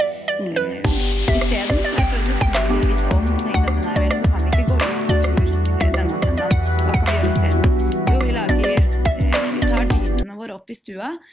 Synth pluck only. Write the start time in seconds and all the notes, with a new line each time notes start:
0.00 D5
0.28 D5
0.56 B4
1.28 E5
1.70 D5
1.84 D5
1.98 G5
2.41 G5
2.55 E5
3.54 F#5
3.96 D5
4.11 D5
4.53 E5
4.81 D5
5.09 D5
5.81 E5
6.22 D5
6.38 D5
6.51 F#5
6.94 F#5
7.07 E5
8.07 F#5
8.49 D5
8.64 D5
9.06 E5
9.34 D5
9.62 D5